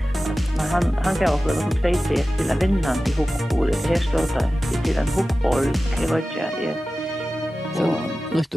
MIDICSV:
0, 0, Header, 1, 7, 480
1, 0, Start_track
1, 0, Key_signature, -6, "minor"
1, 0, Tempo, 447761
1, 877, Time_signature, 4, 2, 24, 8
1, 9025, End_track
2, 0, Start_track
2, 0, Title_t, "Violin section"
2, 0, Program_c, 0, 48
2, 6637, Note_on_c, 0, 75, 96
2, 7261, Note_off_c, 0, 75, 0
2, 7357, Note_on_c, 0, 75, 90
2, 7981, Note_off_c, 0, 75, 0
2, 8076, Note_on_c, 0, 73, 93
2, 8940, Note_off_c, 0, 73, 0
2, 9025, End_track
3, 0, Start_track
3, 0, Title_t, "Supersaw synth"
3, 0, Program_c, 1, 81
3, 34, Note_on_c, 1, 73, 93
3, 111, Note_off_c, 1, 73, 0
3, 156, Note_on_c, 1, 63, 63
3, 231, Note_off_c, 1, 63, 0
3, 275, Note_on_c, 1, 63, 62
3, 351, Note_off_c, 1, 63, 0
3, 516, Note_on_c, 1, 63, 64
3, 591, Note_off_c, 1, 63, 0
3, 635, Note_on_c, 1, 63, 62
3, 711, Note_off_c, 1, 63, 0
3, 753, Note_on_c, 1, 63, 65
3, 830, Note_off_c, 1, 63, 0
3, 873, Note_on_c, 1, 75, 99
3, 950, Note_off_c, 1, 75, 0
3, 996, Note_on_c, 1, 68, 63
3, 1071, Note_off_c, 1, 68, 0
3, 1115, Note_on_c, 1, 68, 64
3, 1191, Note_off_c, 1, 68, 0
3, 1234, Note_on_c, 1, 71, 92
3, 1310, Note_off_c, 1, 71, 0
3, 1355, Note_on_c, 1, 68, 65
3, 1431, Note_off_c, 1, 68, 0
3, 1476, Note_on_c, 1, 68, 63
3, 1551, Note_off_c, 1, 68, 0
3, 1595, Note_on_c, 1, 75, 93
3, 1671, Note_off_c, 1, 75, 0
3, 1715, Note_on_c, 1, 68, 66
3, 1791, Note_off_c, 1, 68, 0
3, 1836, Note_on_c, 1, 68, 65
3, 1911, Note_off_c, 1, 68, 0
3, 1957, Note_on_c, 1, 77, 94
3, 2032, Note_off_c, 1, 77, 0
3, 2075, Note_on_c, 1, 68, 62
3, 2151, Note_off_c, 1, 68, 0
3, 2196, Note_on_c, 1, 68, 64
3, 2271, Note_off_c, 1, 68, 0
3, 2435, Note_on_c, 1, 68, 63
3, 2511, Note_off_c, 1, 68, 0
3, 2554, Note_on_c, 1, 68, 63
3, 2631, Note_off_c, 1, 68, 0
3, 2674, Note_on_c, 1, 68, 65
3, 2750, Note_off_c, 1, 68, 0
3, 2794, Note_on_c, 1, 77, 100
3, 2871, Note_off_c, 1, 77, 0
3, 2915, Note_on_c, 1, 70, 62
3, 2991, Note_off_c, 1, 70, 0
3, 3035, Note_on_c, 1, 70, 63
3, 3111, Note_off_c, 1, 70, 0
3, 3156, Note_on_c, 1, 74, 93
3, 3231, Note_off_c, 1, 74, 0
3, 3275, Note_on_c, 1, 70, 63
3, 3351, Note_off_c, 1, 70, 0
3, 3393, Note_on_c, 1, 70, 63
3, 3470, Note_off_c, 1, 70, 0
3, 3514, Note_on_c, 1, 77, 94
3, 3591, Note_off_c, 1, 77, 0
3, 3634, Note_on_c, 1, 70, 66
3, 3711, Note_off_c, 1, 70, 0
3, 3755, Note_on_c, 1, 70, 63
3, 3831, Note_off_c, 1, 70, 0
3, 3875, Note_on_c, 1, 77, 96
3, 3951, Note_off_c, 1, 77, 0
3, 3996, Note_on_c, 1, 70, 64
3, 4071, Note_off_c, 1, 70, 0
3, 4115, Note_on_c, 1, 70, 63
3, 4191, Note_off_c, 1, 70, 0
3, 4358, Note_on_c, 1, 70, 64
3, 4432, Note_off_c, 1, 70, 0
3, 4476, Note_on_c, 1, 70, 64
3, 4552, Note_off_c, 1, 70, 0
3, 4597, Note_on_c, 1, 70, 66
3, 4672, Note_off_c, 1, 70, 0
3, 4716, Note_on_c, 1, 70, 98
3, 4792, Note_off_c, 1, 70, 0
3, 4836, Note_on_c, 1, 58, 64
3, 4912, Note_off_c, 1, 58, 0
3, 4956, Note_on_c, 1, 58, 64
3, 5032, Note_off_c, 1, 58, 0
3, 5077, Note_on_c, 1, 65, 93
3, 5152, Note_off_c, 1, 65, 0
3, 5195, Note_on_c, 1, 58, 65
3, 5271, Note_off_c, 1, 58, 0
3, 5316, Note_on_c, 1, 58, 63
3, 5391, Note_off_c, 1, 58, 0
3, 5434, Note_on_c, 1, 70, 97
3, 5511, Note_off_c, 1, 70, 0
3, 5556, Note_on_c, 1, 58, 67
3, 5631, Note_off_c, 1, 58, 0
3, 5677, Note_on_c, 1, 58, 63
3, 5752, Note_off_c, 1, 58, 0
3, 5796, Note_on_c, 1, 70, 92
3, 5872, Note_off_c, 1, 70, 0
3, 5917, Note_on_c, 1, 58, 63
3, 5992, Note_off_c, 1, 58, 0
3, 6036, Note_on_c, 1, 58, 64
3, 6111, Note_off_c, 1, 58, 0
3, 6276, Note_on_c, 1, 58, 63
3, 6351, Note_off_c, 1, 58, 0
3, 6396, Note_on_c, 1, 58, 65
3, 6472, Note_off_c, 1, 58, 0
3, 6515, Note_on_c, 1, 58, 64
3, 6591, Note_off_c, 1, 58, 0
3, 6636, Note_on_c, 1, 70, 94
3, 6711, Note_off_c, 1, 70, 0
3, 6755, Note_on_c, 1, 63, 60
3, 6831, Note_off_c, 1, 63, 0
3, 6876, Note_on_c, 1, 63, 60
3, 6951, Note_off_c, 1, 63, 0
3, 6997, Note_on_c, 1, 66, 88
3, 7072, Note_off_c, 1, 66, 0
3, 7118, Note_on_c, 1, 63, 59
3, 7192, Note_off_c, 1, 63, 0
3, 7237, Note_on_c, 1, 63, 63
3, 7312, Note_off_c, 1, 63, 0
3, 7356, Note_on_c, 1, 70, 89
3, 7431, Note_off_c, 1, 70, 0
3, 7477, Note_on_c, 1, 63, 62
3, 7552, Note_off_c, 1, 63, 0
3, 7597, Note_on_c, 1, 63, 60
3, 7672, Note_off_c, 1, 63, 0
3, 7716, Note_on_c, 1, 70, 92
3, 7792, Note_off_c, 1, 70, 0
3, 7837, Note_on_c, 1, 63, 62
3, 7912, Note_off_c, 1, 63, 0
3, 7956, Note_on_c, 1, 63, 58
3, 8031, Note_off_c, 1, 63, 0
3, 8196, Note_on_c, 1, 63, 60
3, 8271, Note_off_c, 1, 63, 0
3, 8316, Note_on_c, 1, 63, 59
3, 8391, Note_off_c, 1, 63, 0
3, 8435, Note_on_c, 1, 63, 61
3, 8511, Note_off_c, 1, 63, 0
3, 8556, Note_on_c, 1, 75, 95
3, 8631, Note_off_c, 1, 75, 0
3, 8677, Note_on_c, 1, 63, 61
3, 8752, Note_off_c, 1, 63, 0
3, 8797, Note_on_c, 1, 63, 62
3, 8872, Note_off_c, 1, 63, 0
3, 8917, Note_on_c, 1, 70, 91
3, 8992, Note_off_c, 1, 70, 0
3, 9025, End_track
4, 0, Start_track
4, 0, Title_t, "Analog synth pad"
4, 0, Program_c, 2, 89
4, 6634, Note_on_c, 2, 46, 75
4, 6634, Note_on_c, 2, 51, 69
4, 6634, Note_on_c, 2, 54, 71
4, 6634, Note_on_c, 2, 63, 70
4, 6634, Note_on_c, 2, 66, 84
4, 9025, Note_off_c, 2, 46, 0
4, 9025, Note_off_c, 2, 51, 0
4, 9025, Note_off_c, 2, 54, 0
4, 9025, Note_off_c, 2, 63, 0
4, 9025, Note_off_c, 2, 66, 0
4, 9025, End_track
5, 0, Start_track
5, 0, Title_t, "Synth pluck"
5, 0, Program_c, 3, 84
5, 157, Note_on_c, 3, 63, 100
5, 230, Note_off_c, 3, 63, 0
5, 276, Note_on_c, 3, 51, 101
5, 306, Note_off_c, 3, 51, 0
5, 516, Note_on_c, 3, 63, 77
5, 565, Note_off_c, 3, 63, 0
5, 636, Note_on_c, 3, 51, 77
5, 710, Note_off_c, 3, 51, 0
5, 875, Note_on_c, 3, 51, 101
5, 925, Note_off_c, 3, 51, 0
5, 1116, Note_on_c, 3, 51, 99
5, 1165, Note_off_c, 3, 51, 0
5, 1236, Note_on_c, 3, 51, 100
5, 1265, Note_off_c, 3, 51, 0
5, 1476, Note_on_c, 3, 63, 73
5, 1525, Note_off_c, 3, 63, 0
5, 1596, Note_on_c, 3, 51, 76
5, 1669, Note_off_c, 3, 51, 0
5, 1835, Note_on_c, 3, 58, 100
5, 1909, Note_off_c, 3, 58, 0
5, 2076, Note_on_c, 3, 63, 102
5, 2150, Note_off_c, 3, 63, 0
5, 2195, Note_on_c, 3, 51, 101
5, 2225, Note_off_c, 3, 51, 0
5, 2436, Note_on_c, 3, 63, 76
5, 2485, Note_off_c, 3, 63, 0
5, 2554, Note_on_c, 3, 51, 74
5, 2629, Note_off_c, 3, 51, 0
5, 2795, Note_on_c, 3, 50, 99
5, 2845, Note_off_c, 3, 50, 0
5, 3035, Note_on_c, 3, 50, 104
5, 3085, Note_off_c, 3, 50, 0
5, 3156, Note_on_c, 3, 50, 102
5, 3186, Note_off_c, 3, 50, 0
5, 3396, Note_on_c, 3, 62, 74
5, 3445, Note_off_c, 3, 62, 0
5, 3517, Note_on_c, 3, 50, 78
5, 3590, Note_off_c, 3, 50, 0
5, 3756, Note_on_c, 3, 58, 98
5, 3830, Note_off_c, 3, 58, 0
5, 3996, Note_on_c, 3, 62, 102
5, 4070, Note_off_c, 3, 62, 0
5, 4117, Note_on_c, 3, 50, 102
5, 4146, Note_off_c, 3, 50, 0
5, 4357, Note_on_c, 3, 62, 78
5, 4406, Note_off_c, 3, 62, 0
5, 4476, Note_on_c, 3, 50, 73
5, 4550, Note_off_c, 3, 50, 0
5, 4716, Note_on_c, 3, 50, 100
5, 4765, Note_off_c, 3, 50, 0
5, 4956, Note_on_c, 3, 50, 103
5, 5005, Note_off_c, 3, 50, 0
5, 5076, Note_on_c, 3, 50, 100
5, 5106, Note_off_c, 3, 50, 0
5, 5316, Note_on_c, 3, 62, 74
5, 5365, Note_off_c, 3, 62, 0
5, 5437, Note_on_c, 3, 50, 76
5, 5510, Note_off_c, 3, 50, 0
5, 5676, Note_on_c, 3, 58, 99
5, 5750, Note_off_c, 3, 58, 0
5, 5916, Note_on_c, 3, 50, 99
5, 5965, Note_off_c, 3, 50, 0
5, 6036, Note_on_c, 3, 53, 78
5, 6110, Note_off_c, 3, 53, 0
5, 6276, Note_on_c, 3, 58, 78
5, 6306, Note_off_c, 3, 58, 0
5, 6398, Note_on_c, 3, 50, 77
5, 6427, Note_off_c, 3, 50, 0
5, 9025, End_track
6, 0, Start_track
6, 0, Title_t, "Analog synth bass"
6, 0, Program_c, 4, 38
6, 155, Note_on_c, 4, 30, 90
6, 244, Note_off_c, 4, 30, 0
6, 276, Note_on_c, 4, 32, 81
6, 365, Note_off_c, 4, 32, 0
6, 635, Note_on_c, 4, 32, 93
6, 724, Note_off_c, 4, 32, 0
6, 755, Note_on_c, 4, 32, 82
6, 845, Note_off_c, 4, 32, 0
6, 1115, Note_on_c, 4, 32, 92
6, 1205, Note_off_c, 4, 32, 0
6, 1235, Note_on_c, 4, 32, 79
6, 1325, Note_off_c, 4, 32, 0
6, 1595, Note_on_c, 4, 32, 92
6, 1685, Note_off_c, 4, 32, 0
6, 1715, Note_on_c, 4, 44, 83
6, 1805, Note_off_c, 4, 44, 0
6, 2075, Note_on_c, 4, 30, 92
6, 2165, Note_off_c, 4, 30, 0
6, 2195, Note_on_c, 4, 32, 79
6, 2285, Note_off_c, 4, 32, 0
6, 2555, Note_on_c, 4, 32, 90
6, 2645, Note_off_c, 4, 32, 0
6, 2676, Note_on_c, 4, 32, 82
6, 2765, Note_off_c, 4, 32, 0
6, 3036, Note_on_c, 4, 34, 92
6, 3125, Note_off_c, 4, 34, 0
6, 3155, Note_on_c, 4, 34, 79
6, 3245, Note_off_c, 4, 34, 0
6, 3515, Note_on_c, 4, 34, 91
6, 3604, Note_off_c, 4, 34, 0
6, 3635, Note_on_c, 4, 46, 81
6, 3724, Note_off_c, 4, 46, 0
6, 3995, Note_on_c, 4, 32, 92
6, 4084, Note_off_c, 4, 32, 0
6, 4116, Note_on_c, 4, 34, 80
6, 4205, Note_off_c, 4, 34, 0
6, 4475, Note_on_c, 4, 34, 93
6, 4564, Note_off_c, 4, 34, 0
6, 4596, Note_on_c, 4, 34, 82
6, 4685, Note_off_c, 4, 34, 0
6, 4956, Note_on_c, 4, 34, 93
6, 5045, Note_off_c, 4, 34, 0
6, 5076, Note_on_c, 4, 34, 80
6, 5165, Note_off_c, 4, 34, 0
6, 5436, Note_on_c, 4, 34, 93
6, 5525, Note_off_c, 4, 34, 0
6, 5556, Note_on_c, 4, 46, 81
6, 5645, Note_off_c, 4, 46, 0
6, 5916, Note_on_c, 4, 32, 90
6, 6005, Note_off_c, 4, 32, 0
6, 6035, Note_on_c, 4, 34, 82
6, 6125, Note_off_c, 4, 34, 0
6, 6395, Note_on_c, 4, 34, 93
6, 6485, Note_off_c, 4, 34, 0
6, 6516, Note_on_c, 4, 46, 81
6, 6605, Note_off_c, 4, 46, 0
6, 9025, End_track
7, 0, Start_track
7, 0, Title_t, "Drums"
7, 156, Note_on_c, 9, 46, 100
7, 263, Note_off_c, 9, 46, 0
7, 276, Note_on_c, 9, 42, 60
7, 384, Note_off_c, 9, 42, 0
7, 396, Note_on_c, 9, 36, 112
7, 396, Note_on_c, 9, 38, 112
7, 396, Note_on_c, 9, 42, 63
7, 503, Note_off_c, 9, 38, 0
7, 503, Note_off_c, 9, 42, 0
7, 504, Note_off_c, 9, 36, 0
7, 635, Note_on_c, 9, 46, 102
7, 742, Note_off_c, 9, 46, 0
7, 756, Note_on_c, 9, 42, 63
7, 863, Note_off_c, 9, 42, 0
7, 876, Note_on_c, 9, 36, 112
7, 876, Note_on_c, 9, 42, 64
7, 983, Note_off_c, 9, 42, 0
7, 984, Note_off_c, 9, 36, 0
7, 1115, Note_on_c, 9, 46, 97
7, 1223, Note_off_c, 9, 46, 0
7, 1235, Note_on_c, 9, 42, 65
7, 1342, Note_off_c, 9, 42, 0
7, 1355, Note_on_c, 9, 38, 106
7, 1355, Note_on_c, 9, 42, 61
7, 1356, Note_on_c, 9, 36, 110
7, 1462, Note_off_c, 9, 38, 0
7, 1462, Note_off_c, 9, 42, 0
7, 1463, Note_off_c, 9, 36, 0
7, 1595, Note_on_c, 9, 46, 95
7, 1702, Note_off_c, 9, 46, 0
7, 1715, Note_on_c, 9, 42, 64
7, 1823, Note_off_c, 9, 42, 0
7, 1835, Note_on_c, 9, 42, 65
7, 1836, Note_on_c, 9, 36, 109
7, 1943, Note_off_c, 9, 36, 0
7, 1943, Note_off_c, 9, 42, 0
7, 2075, Note_on_c, 9, 46, 94
7, 2183, Note_off_c, 9, 46, 0
7, 2196, Note_on_c, 9, 42, 62
7, 2303, Note_off_c, 9, 42, 0
7, 2315, Note_on_c, 9, 38, 112
7, 2315, Note_on_c, 9, 42, 65
7, 2316, Note_on_c, 9, 36, 109
7, 2423, Note_off_c, 9, 36, 0
7, 2423, Note_off_c, 9, 38, 0
7, 2423, Note_off_c, 9, 42, 0
7, 2555, Note_on_c, 9, 46, 99
7, 2662, Note_off_c, 9, 46, 0
7, 2676, Note_on_c, 9, 42, 66
7, 2783, Note_off_c, 9, 42, 0
7, 2795, Note_on_c, 9, 42, 66
7, 2796, Note_on_c, 9, 36, 106
7, 2902, Note_off_c, 9, 42, 0
7, 2903, Note_off_c, 9, 36, 0
7, 3036, Note_on_c, 9, 46, 97
7, 3143, Note_off_c, 9, 46, 0
7, 3157, Note_on_c, 9, 42, 67
7, 3264, Note_off_c, 9, 42, 0
7, 3276, Note_on_c, 9, 36, 113
7, 3276, Note_on_c, 9, 38, 111
7, 3276, Note_on_c, 9, 42, 64
7, 3383, Note_off_c, 9, 36, 0
7, 3384, Note_off_c, 9, 38, 0
7, 3384, Note_off_c, 9, 42, 0
7, 3516, Note_on_c, 9, 46, 97
7, 3623, Note_off_c, 9, 46, 0
7, 3637, Note_on_c, 9, 42, 67
7, 3744, Note_off_c, 9, 42, 0
7, 3756, Note_on_c, 9, 36, 108
7, 3757, Note_on_c, 9, 42, 67
7, 3863, Note_off_c, 9, 36, 0
7, 3864, Note_off_c, 9, 42, 0
7, 3996, Note_on_c, 9, 46, 96
7, 4103, Note_off_c, 9, 46, 0
7, 4117, Note_on_c, 9, 42, 67
7, 4224, Note_off_c, 9, 42, 0
7, 4236, Note_on_c, 9, 36, 110
7, 4236, Note_on_c, 9, 38, 120
7, 4236, Note_on_c, 9, 42, 68
7, 4344, Note_off_c, 9, 36, 0
7, 4344, Note_off_c, 9, 38, 0
7, 4344, Note_off_c, 9, 42, 0
7, 4477, Note_on_c, 9, 46, 95
7, 4584, Note_off_c, 9, 46, 0
7, 4596, Note_on_c, 9, 42, 69
7, 4703, Note_off_c, 9, 42, 0
7, 4716, Note_on_c, 9, 36, 110
7, 4717, Note_on_c, 9, 42, 68
7, 4823, Note_off_c, 9, 36, 0
7, 4824, Note_off_c, 9, 42, 0
7, 4956, Note_on_c, 9, 46, 98
7, 5063, Note_off_c, 9, 46, 0
7, 5076, Note_on_c, 9, 42, 70
7, 5183, Note_off_c, 9, 42, 0
7, 5195, Note_on_c, 9, 38, 114
7, 5195, Note_on_c, 9, 42, 67
7, 5196, Note_on_c, 9, 36, 113
7, 5303, Note_off_c, 9, 38, 0
7, 5303, Note_off_c, 9, 42, 0
7, 5304, Note_off_c, 9, 36, 0
7, 5435, Note_on_c, 9, 46, 99
7, 5543, Note_off_c, 9, 46, 0
7, 5556, Note_on_c, 9, 42, 67
7, 5663, Note_off_c, 9, 42, 0
7, 5676, Note_on_c, 9, 36, 113
7, 5677, Note_on_c, 9, 42, 67
7, 5783, Note_off_c, 9, 36, 0
7, 5784, Note_off_c, 9, 42, 0
7, 5916, Note_on_c, 9, 46, 98
7, 6023, Note_off_c, 9, 46, 0
7, 6036, Note_on_c, 9, 42, 66
7, 6144, Note_off_c, 9, 42, 0
7, 6156, Note_on_c, 9, 36, 110
7, 6157, Note_on_c, 9, 38, 120
7, 6157, Note_on_c, 9, 42, 69
7, 6264, Note_off_c, 9, 36, 0
7, 6264, Note_off_c, 9, 38, 0
7, 6264, Note_off_c, 9, 42, 0
7, 6396, Note_on_c, 9, 46, 98
7, 6504, Note_off_c, 9, 46, 0
7, 6517, Note_on_c, 9, 42, 69
7, 6624, Note_off_c, 9, 42, 0
7, 9025, End_track
0, 0, End_of_file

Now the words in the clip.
at man, han, han gav opp det som tveifet til en vinnende hoppbord, eller her stod det til en hoppborg, jeg vet ikke, jeg, Så, nytt